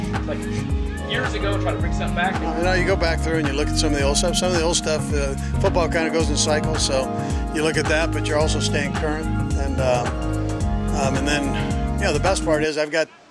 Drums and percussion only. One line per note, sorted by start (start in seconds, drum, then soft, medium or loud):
0.03 darbuka ka soft
0.03 cabasa soft
0.14 kick medium
0.14 clap medium
0.14 cabasa soft
0.32 darbuka tek medium
0.42 cabasa medium
0.58 darbuka dum medium
0.58 cabasa soft
0.69 kick loud
0.69 cabasa soft
0.86 darbuka ka soft
0.86 cabasa soft
0.97 cabasa medium
1.14 darbuka dum medium
1.14 cabasa soft
1.24 kick medium
1.24 clap medium
1.24 cabasa soft
1.41 darbuka ka medium
1.41 cabasa soft
1.52 cabasa medium
1.69 darbuka tek medium
1.69 cabasa soft
1.79 kick loud
1.79 cabasa soft
2.08 darbuka ka soft
2.08 cabasa medium
2.24 cabasa soft
2.35 kick medium
2.35 clap medium
2.35 cabasa soft
2.52 darbuka tek medium
2.63 cabasa medium
2.78 darbuka dum medium
2.78 cabasa soft
2.90 kick loud
2.90 cabasa soft
3.07 cabasa soft
3.18 darbuka ka soft
3.18 cabasa medium
3.34 darbuka dum medium
3.34 cabasa soft
3.45 kick medium
3.45 clap loud
3.45 cabasa soft
3.62 cabasa soft
3.73 cabasa medium
3.89 darbuka ka soft
3.89 cabasa soft
4.00 kick loud
4.00 darbuka tek soft
4.00 cabasa soft
4.27 darbuka ka soft
4.27 cabasa medium
4.44 darbuka ka soft
4.44 cabasa soft
4.55 kick loud
4.55 clap medium
4.55 cabasa soft
4.71 darbuka tek medium
4.71 cabasa soft
4.83 cabasa medium
4.99 darbuka tek medium
4.99 darbuka dum loud
4.99 cabasa soft
5.10 kick loud
5.10 cabasa soft
5.27 darbuka ka soft
5.27 cabasa soft
5.38 cabasa medium
5.54 darbuka dum medium
5.54 cabasa soft
5.65 kick medium
5.65 clap medium
5.65 cabasa soft
5.81 darbuka ka medium
5.81 cabasa soft
5.93 cabasa medium
6.09 darbuka tek medium
6.09 cabasa soft
6.20 kick loud
6.20 open hi-hat medium
6.20 cabasa soft
6.48 darbuka ka soft
6.48 cabasa medium
6.64 low conga medium
6.64 cabasa soft
6.75 kick loud
6.75 clap medium
6.75 open hi-hat medium
6.75 cabasa soft
6.91 darbuka tek medium
7.03 cabasa medium
7.18 darbuka dum medium
7.18 cabasa soft
7.30 kick loud
7.30 open hi-hat medium
7.30 cabasa soft
7.47 cabasa soft
7.58 darbuka ka soft
7.58 cabasa medium
7.74 open hi-hat soft
7.74 darbuka dum medium
7.74 cabasa soft
7.85 kick medium
7.85 clap medium
7.85 open hi-hat medium
7.85 cabasa soft
8.02 open hi-hat soft
8.02 cabasa soft
8.13 cabasa medium
8.29 open hi-hat soft
8.29 darbuka ka soft
8.29 cabasa soft
8.40 kick medium
8.40 open hi-hat medium
8.40 cabasa soft
8.68 darbuka ka soft
8.68 cabasa medium
8.84 darbuka ka soft
8.84 cabasa soft
8.95 kick medium
8.95 clap medium
8.95 open hi-hat medium
8.95 cabasa soft
9.13 darbuka tek soft
9.23 cabasa medium
9.40 darbuka dum medium
9.40 cabasa soft
9.50 kick loud
9.50 open hi-hat medium
9.50 cabasa soft
9.67 darbuka ka soft
9.67 cabasa soft
9.78 low conga medium
9.78 cabasa medium
9.94 open hi-hat soft
9.94 darbuka dum medium
9.94 cabasa soft
10.05 kick medium
10.05 clap medium
10.05 open hi-hat medium
10.05 cabasa soft
10.22 open hi-hat soft
10.22 darbuka ka medium
10.22 cabasa soft
10.33 cabasa medium
10.49 open hi-hat soft
10.49 darbuka tek medium
10.49 cabasa soft
10.60 kick loud
10.60 open hi-hat medium
10.60 cabasa soft
10.88 darbuka ka medium
10.88 cabasa medium
11.04 low conga medium
11.04 cabasa soft
11.15 kick medium
11.15 clap medium
11.15 open hi-hat medium
11.15 cabasa soft
11.32 darbuka tek medium
11.43 cabasa medium
11.60 darbuka dum medium
11.60 cabasa soft
11.70 kick loud
11.70 open hi-hat medium
11.70 cabasa soft
11.87 cabasa soft
11.98 darbuka ka soft
11.98 cabasa medium
12.14 open hi-hat soft
12.14 darbuka dum medium
12.14 cabasa soft
12.25 kick medium
12.25 clap medium
12.25 open hi-hat medium
12.25 cabasa soft
12.42 open hi-hat soft
12.42 cabasa soft
12.54 cabasa medium